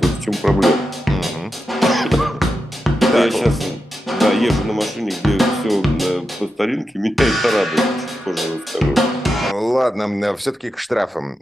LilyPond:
\new DrumStaff \with { instrumentName = "Drums" } \drummode { \time 4/4 \tempo 4 = 101 <hh bd>8 hh16 bd16 <hh sn>8 hh16 bd16 hh8 hh16 sn16 <hh sn>8 <hh bd>8 | <hh bd>8 hh16 bd16 <hh sn>8 hh16 bd16 hh8 hh16 sn16 <hh sn>8 <hh bd sn>8 | hh8 hh16 bd16 <hh sn>8 hh16 bd16 hh8 hh8 r4 | <cymc bd>8 hh8 <hh sn>8 hh8 hh8 hh16 bd16 <hh sn>8 <cymc bd>16 sn16 | }